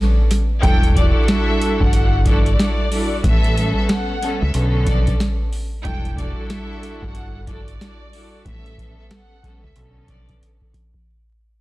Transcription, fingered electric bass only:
0.63 1.10 E1 loud
1.81 2.54 G1 medium
3.24 3.71 A1 loud
4.42 4.53 C#2 medium
4.54 5.13 B1 loud
5.85 6.32 E1 loud
7.02 7.76 G1 medium
8.46 8.93 A1 loud
9.64 9.75 C#2 loud
9.76 10.34 B1 loud

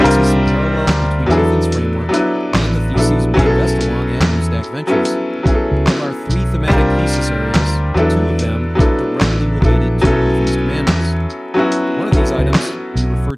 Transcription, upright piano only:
0.00 1.14 G3 loud
0.00 1.14 C4 loud
0.00 1.15 D4 loud
0.00 1.16 F4 loud
0.00 0.29 G#4 soft
0.00 0.28 E5 medium
0.04 1.16 A#4 loud
1.26 1.98 F#3 medium
1.26 1.99 B3 medium
1.26 1.99 D4 medium
1.26 2.00 E4 medium
1.31 1.38 G#4 medium
1.37 2.04 A4 loud
2.09 2.77 F#3 medium
2.09 2.78 B3 medium
2.09 2.79 D4 medium
2.09 2.79 E4 medium
2.14 2.80 B4 medium
2.94 3.28 F#3 medium
2.94 3.29 B3 medium
2.94 3.29 D4 medium
2.94 3.30 E4 medium
2.99 3.31 A4 medium
3.34 4.48 F#3 loud
3.34 4.49 B3 medium
3.34 4.49 C#4 loud
3.38 4.50 E4 medium
3.38 3.46 G#4 medium
3.46 4.54 A4 loud
4.87 5.33 F#3 medium
4.87 5.33 B3 medium
4.87 5.34 C#4 medium
4.87 5.34 E4 medium
4.92 5.35 A4 medium
5.43 6.39 F#3 medium
5.43 6.40 B3 medium
5.43 6.41 C#4 medium
5.43 6.41 E4 medium
5.48 5.55 G#4 medium
5.55 6.45 A4 medium
6.68 7.81 G3 loud
6.68 7.82 C4 medium
6.68 7.83 D4 loud
6.72 7.84 F4 loud
6.72 7.84 A#4 loud
7.94 8.65 F#3 medium
7.94 8.66 B3 medium
7.94 8.67 D4 medium
7.94 8.67 E4 medium
7.99 8.68 A4 medium
8.75 9.44 F#3 medium
8.75 9.44 B3 medium
8.75 9.45 D4 medium
8.75 9.46 E4 medium
8.80 9.46 A4 medium
9.61 9.95 F#3 medium
9.61 9.96 B3 medium
9.61 9.96 D4 medium
9.61 9.97 E4 medium
9.66 9.98 A4 medium
10.01 11.15 F#3 loud
10.01 11.16 B3 loud
10.01 11.16 C#4 loud
10.01 11.17 E4 medium
10.06 11.18 A4 loud
11.54 12.00 F#3 loud
11.54 12.00 B3 medium
11.54 12.01 C#4 medium
11.54 12.01 E4 medium
11.59 12.02 F#4 medium
12.11 13.07 F#3 medium
12.11 13.07 B3 medium
12.11 13.08 C#4 medium
12.11 13.09 E4 medium
12.16 13.09 A4 medium

